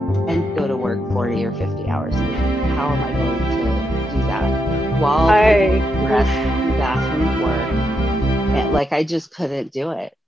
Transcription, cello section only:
0.09 G2
0.35 G2
0.60 G2
0.85 G2
1.10 G2
1.36 G2
1.87 G2
2.13 C4
3.14 E4
3.65 A3
3.90 A#3
4.04 A3
4.16 G3
4.67 G3
5.18 C4
6.19 C4
7.20 E4
7.72 A3
7.97 A#3
8.11 A3
8.22 G3
8.73 G3

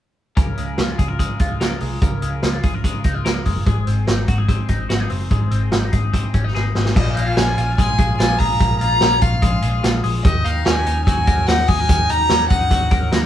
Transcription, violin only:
6.97 D#5
7.17 F5
7.37 G#5
7.78 G#5
8.18 G#5
8.38 A#5
8.80 A#5
9.22 F5
10.24 D#5
10.45 F5
10.65 G#5
11.06 G#5
11.47 F#5
11.68 G#5
12.10 A#5
12.50 F#5

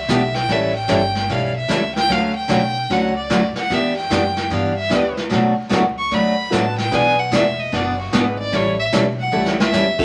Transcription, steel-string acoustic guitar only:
0.09 E3 B3 D4 G4
0.49 E3 G3 C#4 E4 A4
0.88 E3 G3 C#4 E4 A4
1.30 E3 G3 C#4 E4 A4
1.68 E3 G3 C#4 E4 A4
2.09 D3 F#3 A3 C#4 F#4
2.48 D3 F#3 A3 C#4 F#4
2.90 D3 F#3 A3 C#4 F#4
3.30 D3 F#3 A3 C#4 F#4
3.70 E3 B3 D4 G4
4.10 E3 B3 D4 G4
4.50 E3 B3 D4 G4
4.90 E3 B3 D4 G4
5.29 B2 F#3 A3 D4 F#4
5.69 B2 F#3 A3 D4 F#4
6.11 B2 F#3 A3 D4 F#4
6.52 B2 F#3 A3 D4 F#4
6.91 B2 E3 B3 D4 G#4
7.31 B2 E3 B3 D4 G#4
7.72 B2 E3 B3 D4 G#4
8.13 B2 E3 B3 D4 G#4
8.52 E3 G3 C#4 E4 A4
8.92 E3 G3 C#4 E4 A4
9.32 E3 G3 C#4 E4 A4
9.73 E3 G3 C#4 E4 A4

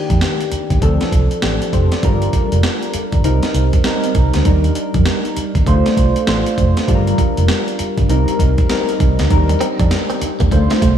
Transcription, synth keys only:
Already playing: D#3 A#3 D4 G4
0.81 E3 C4 D4 A4
0.88 F3
1.43 D4 G4
1.62 D4 A4
1.74 G4 C5
1.92 A4 D5
2.04 G3 D4 F4 A#4
3.24 G3 C4 D#4 A#4
3.85 G3 C4 D#4 A#4
4.45 G3 D4 D#4 A#4
5.66 A3 D4 F4 C5
6.27 A3 D4 F4 C5
6.88 G3 D4 F4 A4
6.95 A#4
8.09 G3 C4 D#4 A#4
8.70 G3 C4 D#4 A#4
9.30 F#3 D4 D#4 A#4
9.37 G3
10.51 A3 D4 F4 C5

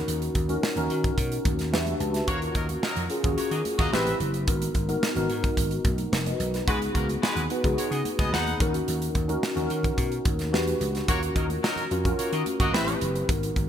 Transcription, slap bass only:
0.08 D#2
0.35 D#2
0.77 D#2
0.91 D#3
1.18 B2
1.46 D#2
1.73 E2
2.00 C#2
2.28 D#2
2.55 D#2
2.97 F2
3.24 D#2
3.37 muted slap bass stroke
3.51 D#3
3.79 D#2
3.93 A1
4.20 F#1
4.48 G#1
4.75 G#1
5.16 G#1
5.30 G#2
5.57 G#1
5.85 B1
6.12 F1
6.40 B1
6.68 C#2
6.95 C#2
7.36 D#2
7.64 C#2
7.78 muted slap bass stroke
7.91 C#3
8.19 C#2
8.33 D#2
8.60 D#2
8.88 D#2
9.15 D#2
9.57 D#2
9.71 D#3
9.98 B2
10.26 D#2
10.53 E2
10.80 C#2
11.09 D#2
11.36 D#2
11.91 F2
12.19 muted slap bass stroke
12.32 D#3
12.60 D#2
12.74 A1
13.02 F#1
13.29 G#1
13.56 G#1

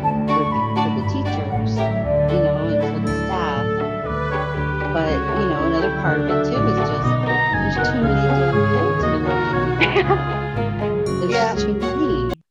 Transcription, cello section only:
0.03 D2
0.52 A2
1.01 G2
1.51 A2
2.03 D3
2.55 A2
3.07 D3
3.57 A2
4.06 D3
4.57 D3
5.06 C#3
5.56 C#3
6.06 D3
6.55 A2
7.05 B2
7.54 F#2
8.04 C#3
8.53 G#2
9.03 D#3
9.53 B2
10.04 C#3
10.55 G#2
11.06 F#2
11.57 C#2
12.06 A#2

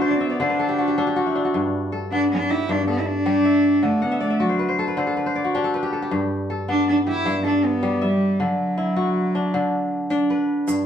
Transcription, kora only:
Already playing: D3 F#4 D5 E5 F#5 A5
0.01 C5
0.11 D5
0.21 E5
0.30 D5
0.40 D3 C5
0.49 B4
0.59 A4
0.69 G4
0.78 F#4
0.88 G4
0.98 D4 A4
1.07 G4
1.16 F#4
1.26 E4
1.35 D4
1.45 F#4
1.54 G2
1.92 A4
2.12 B3
2.50 G4
2.69 G2
2.88 A4
3.26 G3 G4
3.45 E5
3.83 D3
4.02 F#5
4.12 E5
4.20 D5
4.30 E5
4.40 F#4 D5
4.49 C5
4.59 B4
4.69 C5
4.79 A4
4.88 B4
4.97 D3 C5
5.07 A4
5.17 B4
5.26 C5
5.35 D5
5.44 F#4
5.55 D4 G4
5.64 A4
5.74 B4
5.83 G4
5.93 A4
6.02 G4
6.11 G2
6.50 A4
6.68 B3
7.07 G4
7.26 G2
7.44 A4
7.83 G3
8.02 E5
8.40 D3
8.78 E4
8.96 F#4
9.35 D4
9.54 D3
10.10 D4
10.30 B4
10.68 G2

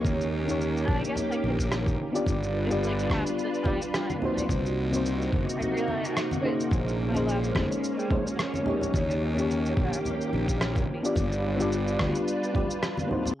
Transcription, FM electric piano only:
Already playing: A#3 C#4 D#4 G4 C#5
0.45 A#3 C#4 D#4
0.50 G4 C#5
2.12 B3 D4 F4 G4 D5
2.66 B3 D4 F4
2.71 G4 D5
3.64 B3 D4 F4 G4 D5
4.19 A#3 C4 D#4
4.23 F#4 C5
4.90 A#3 C4 D#4
4.95 F#4 C5
6.41 A#3 C#4 D#4
6.45 G#4 C5
7.11 A#3 C#4 D#4
7.15 G#4 C5
8.08 A#3 C#4 D#4 G#4 C5
8.63 A#3 C#4 D#4
8.67 G4 C#5
9.35 A#3 C#4 D#4
9.39 G4 C#5
11.03 B3 D4 F4 G4 D5
11.56 B3 D4 F4
11.61 G4 D5
12.53 B3 D4 F4 G4 D5
13.07 A#3 C4 D#4
13.11 F#4 C5

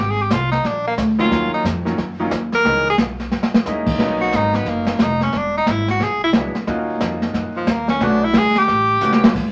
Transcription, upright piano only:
1.18 D#3 F#3 A#3 C#4 F4
1.85 D#3 F#3 A#3 C#4 F4
2.20 D#3 F#3 A#3 C#4 F4
2.65 E3 G#3 B3 C#4 D#4
3.67 G#3 A#3 C#4 D#4 E4
4.00 F#3 A#3 B3 C#4 D#4
6.35 F#3 G#3 B3 D4 E4
6.67 A#3 C#4 D#4 F4 F#4
8.01 A3 B3 C#4 D4 F#4
9.02 A3 B3 C#4 E4 F#4

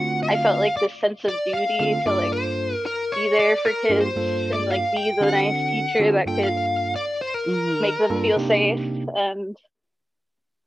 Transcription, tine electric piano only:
Already playing: D3 A3 C4 F4 F#4
1.80 D3 A3 C4 F4 A4
2.06 G2 A#3 D4 F4 A4
3.89 G2 A#3 D4 F4 G4
4.16 G2 A#3 D4 F4 A4
5.21 D3 C4 D4 F#4 A4
6.00 D3 C4 F4 F#4 A4
6.26 G2 A#3 D4 F4 A4
8.10 G2 A#3 D4 F4 A4
8.36 C3 A#3 D4 D#4 G4

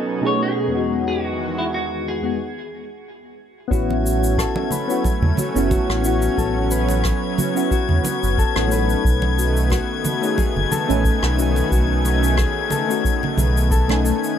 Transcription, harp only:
3.71 F#4
4.38 A4
4.71 B4
5.38 F#4
5.71 F#4
6.38 A4
6.71 B4
7.38 F#4
7.71 F#4
8.38 A4
8.72 B4
9.38 F#4
9.71 F#4
10.38 G#4
10.71 A4
11.38 F#4
11.72 F#4
12.38 G#4
12.71 A4
13.38 G#4
13.71 A4
14.04 A4

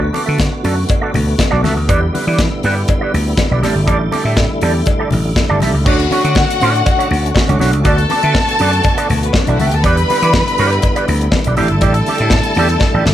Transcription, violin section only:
5.86 F#4 F#5
7.84 A4 A5
9.25 B3 B4
9.33 C#4 C#5
9.43 D4 D5
9.49 E4 E5
9.57 F#4 F#5
9.66 G4 G5
9.74 A4 A5
9.82 B4 B5
11.57 A4 A5

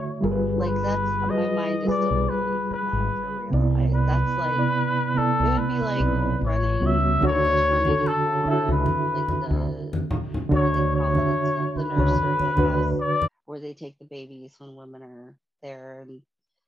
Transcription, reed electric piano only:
Already playing: D3 A3 E4 F#4 C#5 D5 E5
0.21 G3 F4 G#4
0.25 A#4
0.31 B4
1.26 G3 F4 G#4
1.31 B4
1.85 G3 F4 G#4
1.89 B4
3.50 C3 B3 D#4
3.54 D5
3.59 E4
4.55 C3 B3 E4
4.59 D5
5.14 C3 B3 E4
5.18 D5
5.97 C4 E4 B4
6.01 D5
6.79 A2 G3 B3 F#4 C#5
7.21 D3 D4 F#4
7.25 C#5
7.85 D3 D4 F#4
7.89 A4
8.43 D3 D4 E4
8.48 E5
8.52 F#4
10.49 D3 D4 F#4
10.54 C#5
11.14 D3 D4 F#4
11.18 E5
11.96 D3 D4 F#4
12.00 C#5
12.55 D3 D4 F#4
12.59 B4

